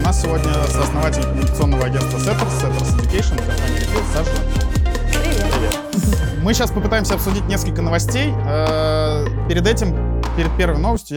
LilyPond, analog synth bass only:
\new Staff \with { instrumentName = "Analog synth bass" } { \clef bass \time 4/4 \key aes \lydian \tempo 4 = 153 c,4 c,8. c,8 c,4. c,16~ | c,4 c,8. c,4 c,4 ees,,16 | r4 ees,,8. ees,,8 ees,,4. ees,,16~ | ees,,4 ees,,8. ees,,8. r4 ees,8 |
aes,,1~ | aes,,1 | bes,,1 | }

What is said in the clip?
нас сегодня сооснователь коммуникационного агентства Setters, Setters Education и компания Refill Саша Жаркова. Привет. Привет. Мы сейчас попытаемся обсудить несколько новостей. Э, Перед этим, перед первой новостью,